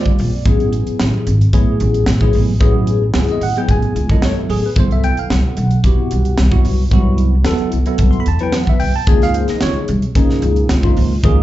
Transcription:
Already playing: G3 C4 F4 C5 D5
0.05 muted upright bass stroke, kick
0.19 A#1, open hi-hat
0.45 A1 F#3 B3 E4 G#4, kick, closed hi-hat
0.60 closed hi-hat
0.73 closed hi-hat
0.87 muted upright bass stroke, closed hi-hat
1.00 A1, snare, closed hi-hat
1.27 G#1, closed hi-hat
1.41 closed hi-hat
1.53 A2 F#3 B3 E4 G#4, kick, closed hi-hat
1.80 A1, closed hi-hat
1.94 closed hi-hat
2.06 A1, snare, closed hi-hat
2.21 F#3 B3 E4 G#4, kick
2.33 A1, open hi-hat
2.60 A1 F#3 B3 E4 G#4, kick, closed hi-hat
2.87 closed hi-hat
3.14 C#2 F#3 B3 E4 G#4, snare, closed hi-hat
3.28 D#5, muted upright bass stroke, closed hi-hat
3.41 A1 F#5, open hi-hat
3.56 F#3 B3 E4 G#4 G5, closed hi-hat
3.68 A1 G#5, kick, closed hi-hat
3.82 closed hi-hat
3.96 C#2, closed hi-hat
4.10 F#3 B3 E4 A4 D#5, kick, closed hi-hat
4.22 C#5, snare, closed hi-hat
4.37 E4, muted upright bass stroke
4.49 A1 G#4, open hi-hat
4.66 B4
4.76 C2 F#3 B3 E4 A4 C5, kick, closed hi-hat
4.91 E5, closed hi-hat
5.04 G5, closed hi-hat
5.17 F5, muted upright bass stroke, closed hi-hat
5.30 C2 F#5, snare, closed hi-hat
5.57 B1, closed hi-hat
5.71 closed hi-hat
5.84 C3 B3 E4 F#4 G4, kick, closed hi-hat
6.11 C2, closed hi-hat
6.25 closed hi-hat
6.38 C2, snare, closed hi-hat
6.51 F#3 B3 E4 F#4, kick
6.65 C2, open hi-hat
6.91 C2 F#3 B3 E4 F#4, kick, closed hi-hat
7.18 closed hi-hat
7.45 E2 F#3 B3 E4 A4, snare, closed hi-hat
7.58 muted upright bass stroke, closed hi-hat
7.72 C2, closed hi-hat
7.86 F#3 B3 E4 A4, closed hi-hat
7.98 C2, kick, closed hi-hat
8.11 C6, closed hi-hat
8.20 B5
8.26 E2 A5, closed hi-hat
8.39 F#3 B3 E4 B4 G5, closed hi-hat
8.52 F#5, snare, closed hi-hat
8.67 E5, muted upright bass stroke, kick
8.80 C2 G5, open hi-hat
8.96 A5
9.07 C#2 F3 A#3 D#4 G#4 G#5, kick, closed hi-hat
9.22 F5, snare, closed hi-hat
9.34 C5, closed hi-hat
9.48 D#5, muted upright bass stroke, snare, closed hi-hat
9.61 C#2 C#5, snare, closed hi-hat
9.88 C2, closed hi-hat
10.02 closed hi-hat
10.15 C#3 F3 A#3 D#4 G#4, kick, closed hi-hat
10.30 snare
10.42 C#2, closed hi-hat
10.56 closed hi-hat
10.69 C#2, snare, closed hi-hat
10.83 F3 A#3 D#4 F4, kick
10.97 C#2, open hi-hat
11.24 C#2 F3 A#3 D#4 G#4, kick, closed hi-hat

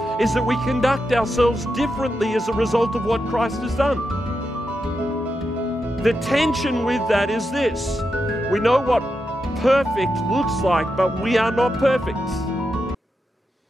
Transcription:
Already playing: E3 C#4 E4 G#4 A5
0.07 C#5 E5 A5
0.22 B1 B2 A3 D4 F#4 A4 B4 D5 A5
0.38 A4 B4 D5
0.50 D6, muted cavaquinho stroke
0.64 A3 D4 F#4 A4 B4 D5
0.80 B1 F#3 A3 D4 F#4
0.95 A4 B4 D5
1.21 C#2 A3 B3 F4 A4 B4 D5
1.37 D2 D3 D4 A4 B4 F5
1.52 A4 B4 F5
1.66 A3 B3 F4 C#6, muted cavaquinho stroke
1.79 A1 A4 B4 F5 B5
1.95 D2 A2 A3 B3 D4 F4 A4 B4 F5
2.10 A4 B4 F5
2.23 A5
2.37 A4 B4 F5
2.52 C#2 C#3 F#3 A#3 E4 A#4 C#5 F#5 C#6
2.68 A#4 C#5 F#5
2.80 C#6, muted cavaquinho stroke
2.95 A#4 C#5 F#5
3.10 C#2 C#3 F#3 A#3 E4
3.26 A#4 C#5 F#5
3.38 F#3 A#3 E4
3.52 C#2 A3 B3 F#4 A#4 C#5 F#5
3.68 D2 D3 D4 A4 B4 D5
3.83 A4 B4 D5
3.96 A3 B3 F#4 D6, muted cavaquinho stroke
4.10 F#2 A4 B4 D5 E6
4.25 D2 D3 A3 B3 D4 F#4 A4 B4 D5
4.41 A4 B4 D5
4.54 D6
4.67 A4 B4 D5 B5
4.83 E2 E3 B3 D4 G#4 B4 E5
4.98 B3 D4 G#4 B4 E5
5.11 B5, muted cavaquinho stroke
5.25 G#4 B4 E5
5.41 E2 B2 B3 D4 G#4
5.56 G#4 B4 E5
5.82 B1 E4 G#4 B4 C#5 E5
5.98 A1 A3 G#4 C#5 E5 A5
6.14 C#5 E5 A5
6.26 E4 G#4 C#5 C#6, muted cavaquinho stroke
6.39 E2 C#5 E5 A5 B5
6.56 E2 E3 E4 G#4 C#5 E5 A5
6.71 E4 G#4 C#5 E5 A5
6.83 A5
6.98 C#5 E5 A5
7.13 E2 A3 E4 G#4 C#5 E5 A5
7.29 C#5 E5 A5
7.42 muted cavaquinho stroke
7.55 C#5 E5 A5
7.71 C#1 E3 E4 G#4 C#5
7.86 E1 C#5 E5 A5
7.99 F#1 E6
8.13 G#1 C#4 G#4 B4 C#5 E5 A5 F#6
8.28 A1 A3 G#4 C#5 E5 A5 G#6
8.43 C#5 E5 A5
8.56 C#4 G#4 B4 E6, muted cavaquinho stroke
8.70 C#5 E5 A5 C#6
8.86 C#2 E3 C#4 G#4 B4 C#5 E5 A5 B5
9.01 C#5 E5 A5
9.27 C#5 E5 A5 B5
9.43 D2 D3 F#3 B3 D4 E4 B4 D5 F#5
9.58 B4 D5 F#5
9.72 D2, muted cavaquinho stroke
9.85 B4 D5 F#5 A5
10.01 A1 A2 F#3 B3 E4
10.16 B4 D5 F#5
10.29 A5
10.42 C2 F#3 A3 E4 B4 D5 F#5 C#6
10.58 C#2 C#3 F#4 A4 C#5 E5
10.73 A4 C#5 E5 D6
10.86 E6, muted cavaquinho stroke
10.99 F#3 A3 E4 A4 C#5 E5
11.16 E2 C#3 F#4 A4 C#5 E5
11.31 F#3 A3 E4 A4 C#5 E5
11.45 F#6
11.58 F#3 A#3 E4 A4 C#5 E5 E6
11.74 C#2 C#3 E4 A#4 C#5 F#5 E6
11.89 A#4 C#5 F#5 C#6
12.02 C#2 A#5, muted cavaquinho stroke
12.15 F#3 A#3 E4 A#4 C#5 F#5 A#5
12.31 C#2 C#3
12.46 F#3 A#3 E4 A#4 C#5 F#5
12.59 B5
12.73 C#2 B3 F#4 A4 A#4 C#5 F#5 C#6
12.89 D2 D3 D4 A4 B4 D5

